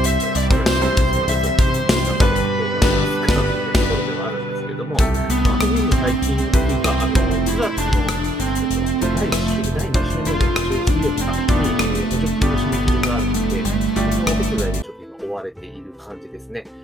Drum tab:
CC |----------------|--x-----x-------|----------------|----------------|
HH |xxxx-xxxxxxx-xxx|----------------|xxxxxxxxxxxxxxxx|xxxxxxxxxxxxxxxx|
TB |----x-------x---|----------------|----------------|----------------|
SD |----o-------o---|--o--o--o-------|----r-------r---|----r-------r---|
BD |---o--o---o---o-|--o--o--o-------|o--o--o---o---o-|---o------------|

CC |----------------|----------------|
HH |xxxxxxxxxxxxxxxx|xxxxxxxxxxxxxxxx|
TB |----------------|----------------|
SD |----r-------r---|----r-------r---|
BD |o--o--o---o-----|o--o------------|